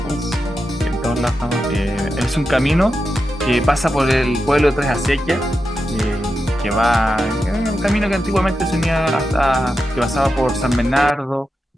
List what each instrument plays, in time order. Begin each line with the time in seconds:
Already playing: analog synth pad D3 F3 A#3, synth pluck D4 F4 A#4, synth texture D6
0.10 detuned saw bass A#1, synth arpeggio sound F5, open hi-hat
0.22 detuned saw bass A#1, closed hi-hat, tambourine, high conga
0.33 synth pluck D4 F4 A#4, synth arpeggio sound A#5, kick, clap, closed hi-hat, tambourine
0.45 synth arpeggio sound D5, closed hi-hat, tambourine, low conga
0.57 detuned saw bass A#1, synth arpeggio sound F4, open hi-hat
0.69 detuned saw bass A#1, tambourine, high conga
0.80 analog synth pad D#3 G3 A#3, synth arpeggio sound D#4, synth pluck D#4 G4 A#4, kick, closed hi-hat, tambourine
0.93 synth arpeggio sound G4, closed hi-hat, tambourine
1.04 detuned saw bass A#1, synth arpeggio sound G5, open hi-hat, high conga, low conga
1.16 detuned saw bass A#1, synth arpeggio sound D#4, closed hi-hat, tambourine
1.27 synth arpeggio sound A#5, kick, clap, closed hi-hat, tambourine
1.40 synth arpeggio sound A#4, closed hi-hat, tambourine, high conga
1.51 detuned saw bass A#2, synth arpeggio sound D#4, synth pluck D#4 G4 A#4, open hi-hat
1.64 detuned saw bass A#1, synth arpeggio sound D#5, closed hi-hat, tambourine
1.75 synth arpeggio sound D#4, kick, closed hi-hat, tambourine, high conga
1.87 synth arpeggio sound G4, closed hi-hat, tambourine
1.98 detuned saw bass A#1, synth arpeggio sound G5, clap, open hi-hat
2.11 detuned saw bass A#1, closed hi-hat, tambourine, high conga
2.22 synth pluck D#4 G4 A#4, synth arpeggio sound A#5, kick, clap, closed hi-hat
2.34 synth arpeggio sound D#5, closed hi-hat, tambourine
2.46 detuned saw bass A#1, synth arpeggio sound G4, open hi-hat
2.58 detuned saw bass A#1, tambourine, high conga
2.69 analog synth pad G#3 C4, synth arpeggio sound D#4, synth pluck D#4 G#4 C5, kick, closed hi-hat, tambourine
2.81 synth arpeggio sound G#4, clap, closed hi-hat, tambourine
2.93 detuned saw bass G#1, synth arpeggio sound G#5, open hi-hat, high conga
3.05 detuned saw bass G#1, synth arpeggio sound D#4, closed hi-hat, tambourine
3.16 synth arpeggio sound C6, kick, clap, closed hi-hat
3.29 synth arpeggio sound C5, closed hi-hat, tambourine, high conga
3.40 detuned saw bass A#1, synth arpeggio sound D#4, synth pluck D#4 G#4 C5, open hi-hat
3.52 detuned saw bass A#1, synth arpeggio sound D#5, closed hi-hat, tambourine
3.64 synth arpeggio sound D#4, kick, closed hi-hat, tambourine, high conga
3.76 synth arpeggio sound G#4, closed hi-hat, tambourine
3.88 detuned saw bass G#1, open hi-hat
4.00 detuned saw bass G#1, closed hi-hat, tambourine, high conga
4.11 synth pluck D#4 G#4 C5, synth arpeggio sound C5, kick, clap, closed hi-hat
4.23 synth arpeggio sound C5, closed hi-hat, tambourine, low conga
4.35 detuned saw bass G#1, synth arpeggio sound G#5, open hi-hat
4.47 detuned saw bass G#1, tambourine, high conga
4.58 analog synth pad F3, synth pluck C4 F4 G#4, synth arpeggio sound F4, kick, closed hi-hat, tambourine
4.70 synth arpeggio sound F4, closed hi-hat, tambourine
4.82 detuned saw bass F1, synth arpeggio sound G#5, open hi-hat, high conga, low conga
4.94 detuned saw bass F1, synth arpeggio sound F4, closed hi-hat, tambourine
5.06 synth arpeggio sound C6, kick, clap, closed hi-hat, tambourine
5.18 synth arpeggio sound C5, closed hi-hat, tambourine, high conga
5.29 detuned saw bass F2, synth pluck C4 F4 G#4, synth arpeggio sound F4, open hi-hat
5.42 detuned saw bass F1, synth arpeggio sound F5, closed hi-hat, tambourine
5.53 synth arpeggio sound F4, kick, closed hi-hat, tambourine, high conga
5.65 synth arpeggio sound G#4, closed hi-hat, tambourine
5.76 detuned saw bass F1, synth arpeggio sound G#5, clap, open hi-hat
5.88 detuned saw bass F1, closed hi-hat, tambourine, high conga
6.00 synth pluck C4 F4 G#4, synth arpeggio sound C6, kick, clap, closed hi-hat
6.12 synth arpeggio sound F5, closed hi-hat, tambourine
6.24 detuned saw bass F1, synth arpeggio sound G#4, open hi-hat
6.36 detuned saw bass F1, tambourine, high conga
6.47 analog synth pad F3 A#3 D4, synth pluck D4 F4 A#4, synth arpeggio sound D4, kick, closed hi-hat, tambourine
6.59 synth arpeggio sound D4, clap, closed hi-hat, tambourine
6.71 detuned saw bass A#1, synth arpeggio sound F5, open hi-hat, high conga
6.83 detuned saw bass A#1, synth arpeggio sound D4, closed hi-hat, tambourine
6.94 synth arpeggio sound A#5, kick, clap, closed hi-hat
7.06 synth arpeggio sound A#4, closed hi-hat, tambourine, high conga
7.18 detuned saw bass C2, synth arpeggio sound D4, synth pluck D4 F4 A#4, open hi-hat
7.30 detuned saw bass C2, synth arpeggio sound D5, closed hi-hat, tambourine
7.42 synth arpeggio sound D4, kick, closed hi-hat, tambourine, high conga
7.54 synth arpeggio sound F4, closed hi-hat, tambourine
7.65 detuned saw bass A#1, synth arpeggio sound F5, open hi-hat
7.78 detuned saw bass A#1, closed hi-hat, tambourine, high conga
7.89 synth pluck D4 F4 A#4, synth arpeggio sound A#5, kick, clap, closed hi-hat
8.01 synth arpeggio sound D5, closed hi-hat, tambourine, low conga
8.13 detuned saw bass A#1, synth arpeggio sound F4, open hi-hat
8.24 detuned saw bass A#1, tambourine, high conga
8.36 analog synth pad G3 A#3 D#4, synth pluck D#4 G4 A#4, synth arpeggio sound D#4, kick, closed hi-hat, tambourine
8.48 synth arpeggio sound D#4, closed hi-hat, tambourine
8.60 detuned saw bass A#1, synth arpeggio sound G5, open hi-hat, high conga, low conga
8.72 detuned saw bass A#1, synth arpeggio sound D#4, closed hi-hat, tambourine
8.83 synth arpeggio sound A#5, kick, clap, closed hi-hat, tambourine
8.96 synth arpeggio sound A#4, closed hi-hat, tambourine, high conga
9.07 detuned saw bass A#2, synth pluck D#4 G4 A#4, synth arpeggio sound D#4, open hi-hat
9.19 detuned saw bass A#1, synth arpeggio sound D#5, closed hi-hat, tambourine
9.30 synth arpeggio sound D#4, kick, closed hi-hat, tambourine, high conga
9.43 synth arpeggio sound G4, closed hi-hat, tambourine
9.54 detuned saw bass A#1, synth arpeggio sound G5, clap, open hi-hat
9.67 detuned saw bass A#1, closed hi-hat, tambourine, high conga
9.78 synth pluck D#4 G4 A#4, synth arpeggio sound A#5, kick, clap, closed hi-hat
9.90 synth arpeggio sound D#5, closed hi-hat, tambourine
10.02 detuned saw bass A#1, synth arpeggio sound G4, open hi-hat
10.14 detuned saw bass A#1, tambourine, high conga
10.25 analog synth pad G#3 C4, synth arpeggio sound D#4, synth pluck D#4 G#4 C5, kick, closed hi-hat, tambourine
10.37 synth arpeggio sound D#4, clap, closed hi-hat, tambourine
10.49 detuned saw bass G#1, synth arpeggio sound G#5, open hi-hat, high conga
10.61 detuned saw bass G#1, synth arpeggio sound D#4, closed hi-hat, tambourine
10.72 synth arpeggio sound C6, kick, clap, closed hi-hat
10.85 synth arpeggio sound C5, closed hi-hat, tambourine, high conga
10.96 detuned saw bass A#1, synth arpeggio sound D#4, synth pluck D#4 G#4 C5, open hi-hat